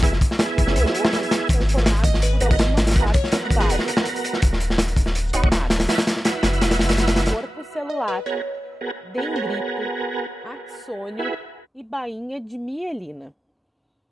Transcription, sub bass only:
X:1
M:4/4
L:1/8
Q:"Swing 16ths" 1/4=164
K:G#m
V:1 name="Sub bass" clef=bass
F,,, z2 F,,, C,, z3 | G,,,3 G,,,2 G,,,3- | G,,, z2 G,,, D,,, z3 | D,,,3 D,,,2 D,,,3 |
z3 F,,, E,,, F,,,3 | z8 | z8 | z8 |]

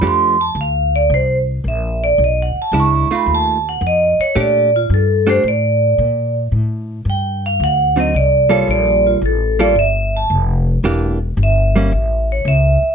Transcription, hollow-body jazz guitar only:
X:1
M:4/4
L:1/8
Q:"Swing" 1/4=111
K:F
V:1 name="Hollow-body jazz guitar"
[F,A,DG] z6 z | z2 [_A,DE] [=A,^D^E]2 z3 | [A,DG] z2 [A,DG] z4 | z4 z [D,^F,C_E] z [G,B,=FA]- |
[G,B,FA]2 z [G,B,FA] z4 | [E,B,DG] z2 [G,B,_D] z4 |]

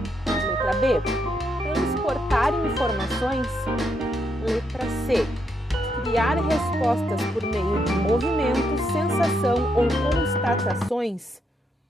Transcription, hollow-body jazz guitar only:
X:1
M:4/4
L:1/8
Q:"Swing" 1/4=176
K:Gm
V:1 name="Hollow-body jazz guitar"
z [F,CE_A] z6 | z2 [F,CE_A] z4 [B,EG] | z4 z [B,EG]2 [B,EG]- | [B,EG]2 z2 [B,EG]3 z |
z4 [F,=B,D]3 z | z4 z [F,=B,D]3 | z [B,EG]3 z [B,EG] z2 | z [D,CF_A]3 z [G,=B,FA] z2 |]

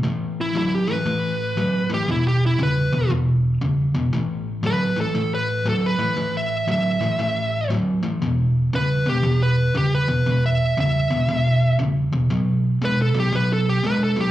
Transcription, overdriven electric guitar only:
X:1
M:4/4
L:1/8
Q:"Swing" 1/4=117
K:A
V:1 name="Overdriven electric guitar" clef=bass
[A,,E,]2 [A,,F,] [A,,E,] [A,,E,]2 [A,,F,] [A,,E,] | [E,,B,,]2 [E,,C,] [E,,B,,] [E,,B,,]2 [E,,C,] [E,,B,,] | [A,,E,]2 [A,,F,] [A,,E,] [A,,E,]2 [A,,F,] [A,,E,] | [A,,E,]2 [A,,F,] [A,,E,] [A,,E,]2 [A,,F,] [A,,E,] |
[E,,B,,]2 [E,,C,] [E,,B,,] [E,,B,,]2 [E,,C,] [E,,B,,] | [E,,B,,]2 [E,,C,] [E,,B,,] [E,,B,,]2 [E,,C,] [E,,B,,] | [B,,F,]2 [B,,G,] [B,,F,] [B,,F,]2 [B,,G,] [B,,F,] |]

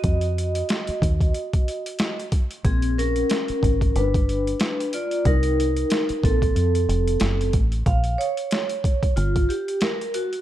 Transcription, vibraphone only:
X:1
M:4/4
L:1/8
Q:"Swing 16ths" 1/4=92
K:Bbm
V:1 name="Vibraphone"
[Ge]6- [Ge] z | [CA] [DB]3 [=D=B]3 [F=d] | [EB]3 [C=A]4 z | f d3 F =G B ^F |]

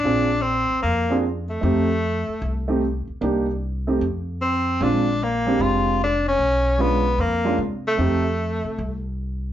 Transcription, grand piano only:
X:1
M:4/4
L:1/8
Q:"Swing" 1/4=151
K:Fmix
V:1 name="Grand piano"
[CDF_A] z4 [CDFA] z2 | [A,CEG] z4 [A,CEG] z2 | [B,DEG] z2 [A,CEG] z4 | [_A,CDF] z2 [A,CDG]3 z2 |
z2 [^G,_D=DF] z2 [G,_D=DF] z2 | [A,CEG] z6 z |]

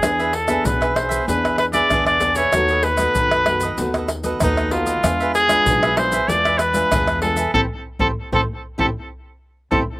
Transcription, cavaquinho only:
X:1
M:4/4
L:1/16
Q:1/4=96
K:Ephr
V:1 name="Cavaquinho"
[D^GBe] [GBe] z [GBe] [DGBe] [GBe]2 [GBe] [DGBe] [GBe] z [GBe] [DGBe]2 [DGBe] [GBe] | [^DAB^d] [ABd] z [ABd] [DABd] [ABd]2 [ABd] [DABd] [ABd] z [ABd] [DABd]2 [DABd] [ABd] | [D^GBe] [GBe] z [GBe] [DGBe] [GBe]2 [GBe] [DGBe] [GBe] z [GBe] [DGBe]2 [DGBe] [GBe] | [GAc] z2 [GAc] z [GAc] z2 [GAc] z4 z [GAc] z |]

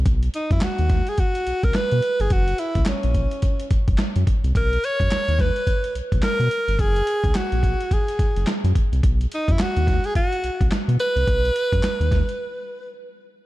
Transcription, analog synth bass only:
X:1
M:4/4
L:1/16
Q:"Swing 16ths" 1/4=107
K:B
V:1 name="Analog synth bass" clef=bass
B,,,2 z F,, D,, D,,2 z3 B,,, B,,, z B,, z =G,,, | F,,,2 z C,, A,,, A,,,2 z3 F,,, F,,, z F,, z =C,, | B,,,2 z F,, D,, D,,2 z3 B,,, B,,, z B,, z =G,,, | F,,,2 z C,, A,,, A,,,2 z3 F,,, F,,, z F,, z =C,, |
B,,,2 z F,, D,, D,,2 z3 B,,, B,,, z B,, z =C,, | B,,,2 z F,, D,, D,,2 z8 z |]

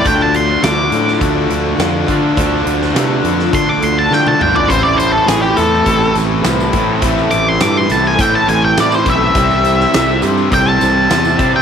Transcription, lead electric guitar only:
X:1
M:4/4
L:1/16
Q:1/4=103
K:Dm
V:1 name="Lead electric guitar"
g a c'2 d'8 z4 | z8 c' d' c' a g a g d | c d c A ^G =G A4 z6 | z2 d' c' d' c' a ^g =g a ^g =g d c e2- |
e6 z2 g a6 g |]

